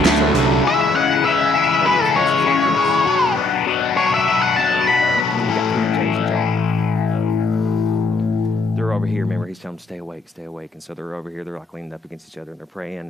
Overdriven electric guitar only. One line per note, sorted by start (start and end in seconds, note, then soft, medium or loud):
0.05 0.34 D3 medium
0.05 0.35 F#3 medium
0.05 0.35 A3 medium
0.05 0.36 D4 loud
0.35 0.63 D3 medium
0.35 0.63 F#3 medium
0.35 0.64 A3 medium
0.35 0.64 D4 medium
0.64 0.94 C#3 medium
0.64 0.95 E3 loud
0.64 0.95 G#3 loud
0.64 0.96 C#4 medium
0.96 1.24 C#3 medium
0.96 1.25 E3 medium
0.96 1.26 G#3 medium
0.96 1.26 C#4 medium
1.26 1.54 C#3 medium
1.26 1.55 E3 medium
1.26 1.55 G#3 medium
1.26 1.55 C#4 medium
1.55 1.84 C#3 medium
1.55 1.85 E3 medium
1.55 1.85 G#3 medium
1.55 1.85 C#4 medium
1.85 2.14 C#3 medium
1.85 2.15 E3 medium
1.85 2.15 G#3 medium
1.85 2.16 C#4 medium
2.16 2.44 C#3 medium
2.16 2.45 E3 medium
2.16 2.46 G#3 medium
2.16 2.46 C#4 medium
2.46 2.74 C#3 medium
2.46 2.74 E3 medium
2.46 2.75 G#3 medium
2.46 2.75 C#4 medium
2.75 3.04 C#3 medium
2.75 3.04 E3 medium
2.75 3.04 G#3 medium
2.75 3.04 C#4 medium
3.06 3.35 B2 loud
3.06 3.35 F#3 medium
3.06 3.36 B3 medium
3.06 3.37 D4 loud
3.36 3.65 B2 medium
3.36 3.66 F#3 medium
3.36 3.66 B3 medium
3.36 3.66 D4 medium
3.67 3.95 B2 medium
3.67 3.96 F#3 medium
3.67 3.97 B3 medium
3.67 3.97 D4 medium
3.97 4.27 B2 medium
3.97 4.27 F#3 medium
3.97 4.28 B3 medium
3.97 4.28 D4 medium
4.28 4.56 B2 medium
4.28 4.57 F#3 medium
4.28 4.57 B3 medium
4.28 4.58 D4 medium
4.57 4.87 B2 medium
4.57 4.88 F#3 medium
4.57 4.88 B3 medium
4.57 4.89 D4 medium
4.88 5.16 B2 medium
4.88 5.17 F#3 medium
4.88 5.17 B3 medium
4.88 5.17 D4 medium
5.17 5.46 B2 medium
5.17 5.46 F#3 medium
5.17 5.46 B3 medium
5.17 5.46 D4 medium
5.47 9.40 A2 medium
5.47 9.41 E3 medium
5.47 9.41 A3 medium
5.47 9.41 C#4 loud
5.47 9.42 E4 medium
5.52 9.42 A4 loud